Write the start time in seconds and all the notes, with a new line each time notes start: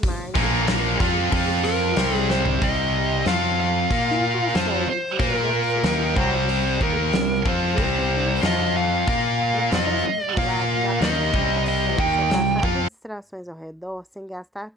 0.03 kick, open hi-hat
0.35 A#1 A#2 F3 A#3, kick, open hi-hat
0.68 snare, open hi-hat
1.00 F2 F3 C4 F4, kick, open hi-hat
1.31 F2 F3 C4 F4, kick, open hi-hat
1.64 A#4, open hi-hat
1.96 C2 C3 G3 C4, snare, open hi-hat
2.14 G#4
2.30 C5, snare
2.46 floor tom
2.62 C2 C3 G3 C4 D#5, kick, open hi-hat
3.26 F2 F3 C4 F4 F5, snare, open hi-hat
3.61 F5
3.90 A#2 A#3 F4 A#4, kick, open hi-hat
4.55 F2 F3 C4 F4 C5, snare, open hi-hat
4.87 C5, muted overdriven electric guitar stroke, muted distorted electric guitar stroke, muted fingered electric bass stroke
5.19 A#2 A#3 F4 A#4, kick, open hi-hat
5.83 D#2 D#3 A#3 D#4, snare, open hi-hat
6.16 C2 C3 G3 C4 C5, kick
6.49 open hi-hat
6.80 D#2 D#3 A#3 D#4 A#4, kick
7.12 C2 C3 G3, snare, open hi-hat
7.45 F2 F3 C4 F4 C5, kick
7.77 C2 C3 G3 C4, kick, open hi-hat
8.41 F2 F3 C4 F4, snare, open hi-hat
8.46 D#5
8.77 F5
9.07 A#2 A#3 F4 A#4 F5, kick, open hi-hat
9.72 F2 F3 C4 F4 D#5, snare, open hi-hat
10.05 muted distorted electric guitar stroke, muted fingered electric bass stroke, muted overdriven electric guitar stroke
10.21 D5
10.37 A#2 A#3 F4 A#4 F5, kick, open hi-hat
11.01 D#2 D#3 A#3 D#4 D#5, snare, open hi-hat
11.34 C2 C3 G3 C4, kick
11.66 D#5, open hi-hat
11.98 D#2 D#3 A#3 D#4 G5, kick
12.30 C2 C3 G3, snare, open hi-hat
12.63 F2 F3 C4 F4 F5, kick